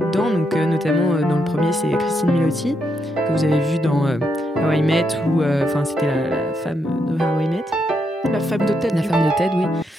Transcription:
0.01 G3 G4 B4
0.17 G3 G4 B4
0.52 G3 G4 B4
0.87 D3 D4 D5
1.22 F3 F4 A4
1.57 G#3 G#4 B4
1.92 G#3 G#4 B4
2.28 C3 C4 C5
2.44 A2 G3 C4
2.81 D4 D5
3.16 E4 A4 C5 E5
3.33 A2 G3 C4 G4 A4 C5
3.51 E4 A4 C5 E5
3.84 E3 G3 D4
4.21 D4 G4 A#4 D5
4.55 A2 G3 C#4 E4 A4 C#5 E5
4.73 C#4 G4 A4 C#5
4.91 E4 A4 C#5 E5
5.25 D3 F3 C4
5.61 D4 G4 A4 D5
5.97 E4 A4 C5 E5
6.14 C4 G4 A4 C5
6.31 E4 A4 C5 E5
6.84 C#3 F3 B3
7.20 G4 B4 C#5 G5
7.72 A4 A5
7.89 G4 D5 E5 G5
8.24 C3 E3 A3 E4 A4 C5 E5
8.60 E4 A4 C5 E5
9.13 A4 D5 E5 A5
9.25 G5
9.30 G#4 D5 E5 G#5
9.63 E3 G#3 D4 E4 G#4 B4 E5

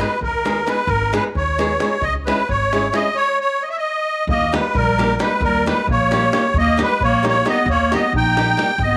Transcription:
0.00 G#3 B3 D#4 G#4 B4
0.21 D#2 A#4, davul low
0.45 G#3 B3 D#4 G#4, davul high
0.57 davul high
0.66 G#3 B3 D#4 G#4 B4, davul high
0.87 G#1 A#4, davul low
1.02 davul high
1.13 G#3 B3 D#4 G#4 B4, davul high
1.35 D#2 C#5, davul low
1.58 G#3 B3 D#4 G#4, davul high
1.71 davul high
1.80 G#3 B3 D#4 G#4, davul high
2.01 C#2 D#5, davul low
2.15 davul high
2.26 G#3 C#4 E4 G#4 B4, davul high
2.49 G#1 C#5, davul low
2.72 G#3 C#4 E4 G#4, davul high
2.83 davul high
2.93 G#3 C#4 E4 G#4 D#5, davul high
3.15 C#5
3.41 C#5
3.62 D#5
3.70 E5
3.77 D#5
4.27 D#2 A#3 D#5, davul low
4.42 davul high
4.52 G3 G#3 A#3 D#4 G4 B4, davul high
4.74 A#1 G3 A#4, davul low
4.98 G3 A#3 D#4 G4, davul high
5.10 davul high
5.19 G3 G#3 A#3 D#4 G4 B4, davul high
5.40 D#2 G3 A#4, davul low
5.54 davul high
5.66 G3 G#3 A#3 D#4 G4 B4, davul high
5.87 A#1 A#3 C#5, davul low
6.11 G3 A#3 D#4 G4, davul high
6.32 G3 A#3 D#4 G4, davul high
6.54 D#2 A#3, davul low
6.58 D#5
6.67 davul high
6.77 G3 A#3 D#4 G4, davul high
6.81 G#3 B4
7.00 A#1 C#5, davul low
7.04 A#3
7.23 G3 A#3 D#4 G4, davul high
7.27 A#3 C#5
7.35 davul high
7.45 G3 A#3 B3 D#4 G4 D#5, davul high
7.66 D#2, davul low
7.70 A#3 C#5
7.92 G3 A#3 B3 D#4 G4 D#5, davul high
8.12 A#1 D#4, davul low
8.17 G5
8.37 G3 A#3 D#4 G4, davul high
8.57 G3 A#3 D#4 G4, davul high
8.78 G#1 D#5, davul low
8.83 B3
8.91 davul high

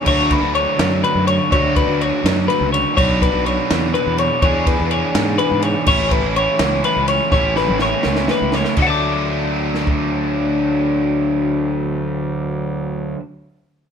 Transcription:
0.05 D2 D3 F#3 A3 D4 F#4 C#5, kick, crash
0.31 B4, kick, ride
0.43 D2
0.55 C#5, ride
0.79 F#2, snare, ride
1.04 B4, ride
1.15 F#2
1.27 C#5, ride
1.50 D2 D3 F#3 A3 D4 F#4 C#5, kick, ride
1.76 B4, kick, ride
1.88 D2
2.01 C#5, ride
2.24 F#2, snare, ride
2.48 B4, ride
2.61 C#2
2.72 C#5, ride
2.95 B1 B2 F#3 B3 D4 F#4 C#5, kick, crash
3.22 B4, kick, ride
3.34 B1
3.45 C#5, ride
3.71 E2, snare, ride
3.94 B4, ride
4.07 E2
4.18 C#5, ride
4.41 E2 E3 B3 D4 G#4 C#5, kick, ride
4.67 B4, kick, ride
4.81 E2
4.91 C#5, ride
5.15 G#2, snare, ride
5.38 B4, ride
5.51 G#2
5.62 C#5, ride
5.86 A1 A2 E3 A3 C#4 E4 C#5, kick, crash
6.11 B4, kick, ride
6.24 A1
6.36 C#5, ride
6.59 C#2, snare, ride
6.84 B4, ride
6.96 C#2
7.08 C#5, ride
7.31 A1 A2 E3 A3 C#4 E4 C#5, kick, snare
7.56 B4, snare
7.68 A1, mid tom
7.79 C#5, snare
8.03 C#2, snare
8.16 snare
8.28 B4, snare
8.42 C#2
8.52 C#5, snare
8.65 snare
8.77 D2 D3 F#3 A3 D5, kick, crash
8.81 D4 F#5
8.87 A5 D6
9.75 snare
9.87 kick

